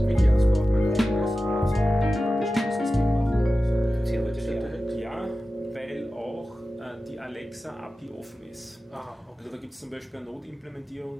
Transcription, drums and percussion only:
0.18 kick, closed hi-hat
0.55 closed hi-hat
0.95 snare, closed hi-hat
1.00 clap
1.38 closed hi-hat
1.75 closed hi-hat
2.13 closed hi-hat
2.54 snare, clap, closed hi-hat
2.94 closed hi-hat

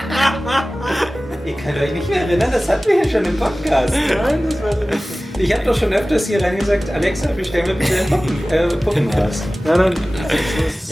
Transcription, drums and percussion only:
2.41 kick, closed hi-hat, crash
2.62 closed hi-hat
2.83 closed hi-hat
3.04 kick, closed hi-hat
3.25 snare, closed hi-hat
3.46 closed hi-hat
3.67 closed hi-hat
3.88 kick, closed hi-hat
4.09 closed hi-hat
4.30 closed hi-hat
4.51 closed hi-hat
4.72 kick, closed hi-hat
4.93 snare, closed hi-hat
5.14 closed hi-hat
5.35 closed hi-hat
5.46 kick
5.56 closed hi-hat
5.76 kick, closed hi-hat
5.98 closed hi-hat
6.18 closed hi-hat
6.39 kick, closed hi-hat
6.60 snare, closed hi-hat
6.81 closed hi-hat
7.02 closed hi-hat
7.23 kick, closed hi-hat
7.44 closed hi-hat
7.65 closed hi-hat
7.86 closed hi-hat
8.07 kick, closed hi-hat
8.28 snare, closed hi-hat
8.49 closed hi-hat
8.70 closed hi-hat
8.82 kick
8.91 closed hi-hat
9.12 kick, closed hi-hat
9.33 closed hi-hat
9.54 closed hi-hat
9.75 kick, closed hi-hat
9.96 snare, closed hi-hat
10.17 closed hi-hat
10.38 closed hi-hat
10.59 kick, closed hi-hat

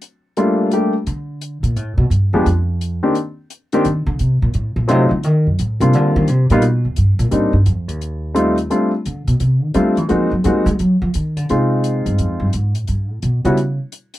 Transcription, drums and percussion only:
0.02 closed hi-hat
0.37 closed hi-hat
0.71 closed hi-hat
1.07 closed hi-hat
1.41 closed hi-hat
1.64 closed hi-hat
1.76 closed hi-hat
2.11 closed hi-hat
2.46 closed hi-hat
2.81 closed hi-hat
3.15 closed hi-hat
3.50 closed hi-hat
3.72 closed hi-hat
3.85 closed hi-hat
4.19 closed hi-hat
4.54 closed hi-hat
4.89 closed hi-hat
5.23 closed hi-hat
5.59 closed hi-hat
5.81 closed hi-hat
5.93 closed hi-hat
6.28 closed hi-hat
6.50 closed hi-hat
6.62 closed hi-hat
6.96 closed hi-hat
7.19 closed hi-hat
7.31 closed hi-hat
7.66 closed hi-hat
7.89 closed hi-hat
8.01 closed hi-hat
8.36 closed hi-hat
8.57 closed hi-hat
8.71 closed hi-hat
9.05 closed hi-hat
9.28 closed hi-hat
9.40 closed hi-hat
9.74 closed hi-hat
9.97 closed hi-hat
10.09 closed hi-hat
10.44 closed hi-hat
10.67 closed hi-hat
10.79 closed hi-hat
11.14 closed hi-hat
11.37 closed hi-hat
11.49 closed hi-hat
11.84 closed hi-hat
12.06 closed hi-hat
12.18 closed hi-hat
12.53 closed hi-hat
12.75 closed hi-hat
12.87 closed hi-hat
13.22 closed hi-hat
13.45 closed hi-hat
13.57 closed hi-hat
13.92 closed hi-hat
14.14 closed hi-hat

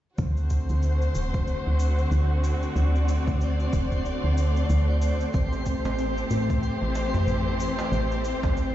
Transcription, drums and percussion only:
0.18 kick, cabasa
0.37 cabasa
0.50 kick, cabasa
0.69 cabasa
0.82 cabasa
1.02 cabasa
1.15 cabasa
1.34 kick, cabasa
1.47 cabasa
1.79 cabasa
1.98 cabasa
2.11 cabasa
2.44 cabasa
2.63 cabasa
2.76 cabasa
2.96 cabasa
3.08 cabasa
3.27 kick, cabasa
3.41 cabasa
3.60 cabasa
3.73 kick, cabasa
3.92 kick, cabasa
4.05 cabasa
4.37 cabasa
4.56 cabasa
4.70 cabasa
5.02 cabasa
5.21 cabasa
5.34 kick, cabasa
5.52 darbuka ka, cabasa
5.66 kick, cabasa
5.85 darbuka tek, cabasa
5.98 cabasa
6.17 cabasa
6.30 cabasa
6.50 kick, cabasa
6.63 cabasa
6.81 darbuka ka
6.95 darbuka ka, cabasa
7.14 darbuka ka, darbuka dum, cabasa
7.27 cabasa
7.47 darbuka ka
7.60 cabasa
7.79 darbuka tek, cabasa
7.93 cabasa
8.11 darbuka ka, cabasa
8.25 cabasa
8.43 kick, darbuka tek, cabasa
8.57 cabasa

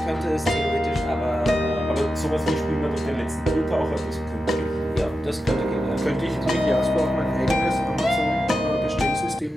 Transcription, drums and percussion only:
0.45 cross-stick, closed hi-hat
0.96 kick, closed hi-hat
1.46 kick, closed hi-hat
1.96 closed hi-hat
2.46 cross-stick, closed hi-hat
2.96 closed hi-hat
3.46 kick, closed hi-hat
3.97 closed hi-hat
4.47 cross-stick, closed hi-hat
4.97 kick, closed hi-hat
5.47 kick, closed hi-hat
5.97 closed hi-hat
6.48 cross-stick, closed hi-hat
6.98 closed hi-hat
7.48 kick, closed hi-hat
7.98 closed hi-hat
8.48 cross-stick, closed hi-hat
8.99 kick, closed hi-hat

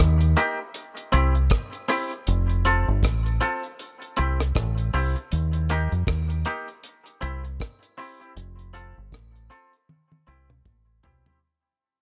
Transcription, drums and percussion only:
0.21 closed hi-hat
0.37 closed hi-hat
0.74 closed hi-hat
0.97 closed hi-hat
1.13 closed hi-hat
1.35 closed hi-hat
1.50 kick, cross-stick, closed hi-hat
1.73 closed hi-hat
1.89 cross-stick, open hi-hat
2.11 closed hi-hat
2.27 closed hi-hat
2.50 closed hi-hat
2.65 closed hi-hat
3.03 kick, cross-stick, closed hi-hat
3.26 closed hi-hat
3.41 closed hi-hat
3.63 closed hi-hat
3.79 closed hi-hat
4.02 closed hi-hat
4.16 closed hi-hat
4.40 cross-stick
4.55 kick, cross-stick, closed hi-hat
4.78 closed hi-hat
4.93 open hi-hat
5.16 closed hi-hat
5.32 closed hi-hat
5.53 closed hi-hat
5.69 closed hi-hat
5.92 closed hi-hat
6.07 kick, cross-stick, closed hi-hat
6.30 closed hi-hat
6.45 closed hi-hat
6.68 closed hi-hat
6.84 closed hi-hat
7.06 closed hi-hat
7.22 closed hi-hat
7.45 closed hi-hat
7.60 kick, cross-stick, closed hi-hat
7.83 closed hi-hat
7.99 open hi-hat
8.21 closed hi-hat
8.37 closed hi-hat
8.59 closed hi-hat
8.75 closed hi-hat
9.12 kick, cross-stick, closed hi-hat
9.36 closed hi-hat
9.51 closed hi-hat
9.73 closed hi-hat
9.89 high tom
10.12 high tom
10.50 mid tom
10.65 kick, mid tom
11.04 floor tom
11.26 floor tom

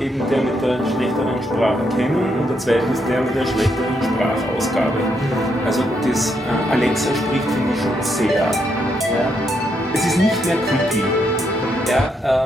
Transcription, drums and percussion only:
8.05 open hi-hat
8.53 open hi-hat
9.01 open hi-hat
9.48 open hi-hat
9.96 open hi-hat
10.44 open hi-hat
10.91 open hi-hat
11.39 open hi-hat
11.86 open hi-hat

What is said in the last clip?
eben der mit der schlechteren Spracherkennung Mhm. und der zweite ist der mit der schlechteren Sprachausgabe. Mhm. Also das äh, Alexa spricht, finde ich, schon sehr. Ja, Es ist nicht mehr creepy. ja